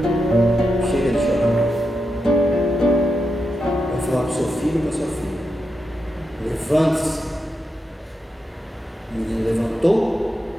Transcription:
nylon-string guitar
Already playing: D#3
0.03 F#3 C#4 F4
0.30 A#2
0.58 F#3 C#4 F4
1.13 G#3 D4
1.41 A#2
2.25 G#3 B3 D4
2.52 F3
2.80 G#3 B3 D4
3.60 D#3 F#3 C#4
3.66 F4

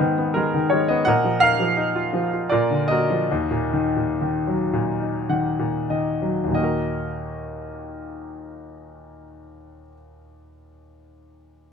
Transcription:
grand piano
Already playing: G#2 G#3 B3 D#4 G#4 B4
0.00 D#3
0.18 B3
0.34 G#3 A#4
0.54 D#3
0.70 G#3 C#5
0.88 B3 D#5
1.05 A#2 A#4 D#5 F#5
1.24 F3
1.40 D#4 A#4 F5
1.60 F3
1.77 D#4
1.96 F4
2.13 F3
2.33 F4
2.50 A#2 F4 A#4 D5
2.70 D3
2.88 A#3 F#4 A#4 D#5
3.10 F3
3.31 D#2
3.51 A#2
3.73 D#3
3.97 A#2
4.21 D#3
4.47 F#3
4.73 A#2
5.01 D#4
5.29 D#3 F#5
5.59 A#2
5.90 D#3 D#5
6.22 F#3
6.44 D#2 A#2
6.52 D#3 A#3 D#5
6.60 F#4 A#4

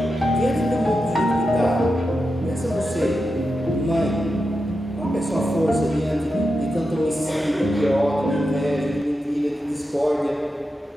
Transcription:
felt piano
Already playing: D#2 D#5
0.21 A#2 G5
0.54 F3 A#3 D#4
0.85 F3 G#5
1.15 F3 A#3 D#4 A#5
1.31 G5
1.48 A#2 D#5
1.63 C5
1.78 F2 A#4
2.08 C3 C5
2.41 F3 G#3 D#4
2.70 F3 D#5
3.02 F3 G#3 D#4 C5
3.36 C3
3.67 C#2 F4
4.01 G#2
4.33 F3 G#3 C#4
4.68 F3
5.03 F3 G#3 C#4
5.34 G#2 C#5
5.68 D#2 F5
6.31 F3 G3 A#3 D#5
6.96 A#4
7.61 G#2 C5
8.24 D#3 G#3 C4 C5

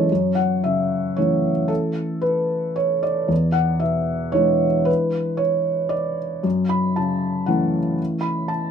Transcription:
felt piano
Already playing: F#2 G#3 C#4 D4 G#4 A4 C#5
0.00 E3
0.12 F#2
0.35 F#5
0.64 C#3 E5
1.16 E3 A3 C#4 C#5
1.68 A4
2.21 B4
2.76 C#5
3.03 D5
3.28 E2
3.52 F#5
3.80 B2 E5
4.32 E3 G#3 D4 C#5
4.85 B4
5.37 C#5
5.89 D5
6.43 F#2
6.69 B5
6.96 C#3 A5
7.46 E3 A3 C#4 F#5
8.21 B5
8.48 A5

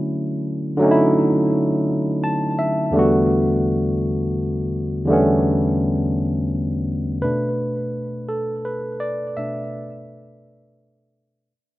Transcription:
tine electric piano
Already playing: D3 F#3 A3 C#4 E4
0.77 D3 F#3 A3
0.83 C#4 D#4
0.91 E4
2.24 A5
2.59 E5
2.91 E2 D3 G3
2.95 A3 B3 F#4
5.05 E2 D3 G3
5.10 A3 B3 C#4
7.22 B2 A3 D4 B4
8.29 A4
8.65 B4
9.00 D5
9.37 B2 A3 D4 E5

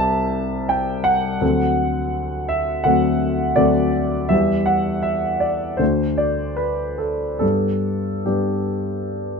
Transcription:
grand piano
Already playing: C2 G3 C4 C5 E5 A5
0.69 G5
1.04 F#5
1.41 D2 F#3 C4 A4
2.49 E5
2.84 D2 F#3 C4 A4 F#5
3.56 D2 F#3 C4 A4 D5
4.29 E2 G3 B3 G4 E5
4.66 F#5
5.03 E5
5.40 D5
5.77 D2 A3 D4 F#4 C5
6.18 D5
6.57 B4
6.98 A4
7.39 G2 B3 D4 G4 A4
8.25 G2 B3 D4 G4

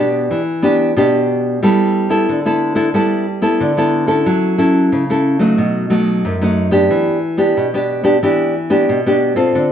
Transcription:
nylon-string guitar
Already playing: B2 B3 D4 G4
0.31 E3
0.62 B3 D4 G4
0.97 B2 B3 D4 G4
1.63 G3 B3 E4 A4
2.10 B3 E4 A4
2.29 D3
2.45 B3 E4 A4
2.75 B3 E4 A4
2.94 G3 B3 E4 A4
3.42 B3 E4 A4
3.60 D3
3.77 B3 E4 A4
4.07 C#4 E4 A4
4.26 F#3
4.58 C#4 E4 A4
4.92 C#3
5.10 C#4 E4 A4
5.39 F#3 A3 D#4
5.58 B2
5.90 F#3 A3 D#4
6.25 F#2
6.42 F#3 A3 D#4
6.71 B3 D4 G4
6.91 E3
7.37 B3 D4 G4
7.57 B2
7.74 B3 D4 G4
8.03 B3 D4 G4
8.23 E3 B3 D4 G4
8.70 B3 D4 G4
8.89 B2
9.06 B3 D4 G4
9.36 C4 F4 A4
9.55 D3

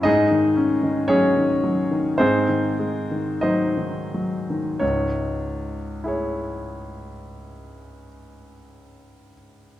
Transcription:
grand piano
0.03 G#2 D#4 G#4 D#5
0.31 D#3
0.56 C#4
0.83 D#3
1.08 F#3 C#4 G#4 C#5
1.37 D#3
1.63 F#3
1.91 D#3
2.18 G#2 C4 G#4 C5
2.49 D#3
2.79 G#3
3.11 D#3
3.41 F#3 D#4 C5 D#5
3.77 D#3
4.14 F#3
4.50 D#3
4.80 C#2 G#2 C#5
6.04 E4 G#4
6.08 C#5

